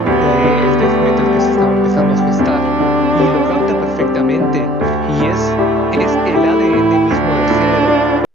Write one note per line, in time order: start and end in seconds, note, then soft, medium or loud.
0.00 2.38 D5 soft
0.06 2.35 D2 medium
0.06 0.82 B3 loud
0.06 2.39 B3 medium
0.06 0.18 G4 medium
0.06 4.78 G4 medium
0.25 0.36 D5 medium
0.43 1.04 D3 medium
0.43 0.55 B4 medium
0.62 0.74 G4 medium
0.81 1.59 A3 medium
0.81 1.16 B3 soft
0.81 1.16 G4 medium
0.81 0.93 B4 medium
1.00 1.11 B4 medium
1.19 1.81 G3 soft
1.19 1.31 G4 medium
1.38 1.50 G5 medium
1.57 2.40 G3 medium
1.57 1.94 B3 soft
1.57 1.94 G4 soft
1.57 1.69 G5 soft
1.77 1.89 G4 medium
1.97 2.39 D3 soft
1.97 2.10 D5 soft
2.18 2.31 G5 soft
2.38 4.76 D2 soft
2.38 2.51 C4 medium
2.38 4.80 C4 soft
2.38 4.40 D4 medium
2.38 4.77 D5 soft
2.59 2.71 C5 soft
2.79 3.44 D3 soft
2.79 2.91 G4 soft
2.99 3.11 C4 medium
3.19 3.56 C4 soft
3.19 3.31 G4 soft
3.19 3.56 G4 soft
3.39 3.51 G4 soft
3.59 4.24 G3 soft
3.59 3.71 C4 medium
3.79 3.91 D5 soft
3.98 4.36 C4 soft
3.98 4.36 G4 soft
3.98 4.11 D5 soft
4.19 4.31 C4 medium
4.39 4.81 D3 soft
4.39 4.52 C5 soft
4.59 4.72 D5 soft
4.80 7.08 D2 soft
4.80 8.25 A3 soft
4.80 5.97 A3 medium
4.80 7.08 G4 soft
4.80 4.92 A4 medium
4.80 7.11 E5 soft
5.00 5.12 E5 soft
5.19 5.81 A2 soft
5.19 5.31 D5 soft
5.39 5.50 A4 medium
5.58 5.93 E4 soft
5.58 5.93 G4 soft
5.58 5.70 D5 soft
5.76 5.88 D5 soft
5.96 6.58 A3 soft
5.96 6.36 D4 medium
5.96 6.08 A4 medium
6.15 6.26 G5 soft
6.34 6.69 E4 soft
6.34 7.13 E4 medium
6.34 6.69 G4 soft
6.34 6.46 G5 soft
6.53 6.65 A4 medium
6.72 7.12 A2 soft
6.72 6.84 E5 medium
6.92 7.04 G5 medium
7.11 8.25 D2 medium
7.11 7.23 D4 medium
7.11 8.24 D4 loud
7.11 8.25 F4 soft
7.11 8.25 C5 medium
7.30 7.42 A4 medium
7.50 8.09 A2 soft
7.50 7.61 F4 medium
7.69 7.80 D4 medium
7.87 8.21 D4 soft
7.87 8.21 F4 medium
7.87 7.99 F4 medium
8.06 8.17 F4 medium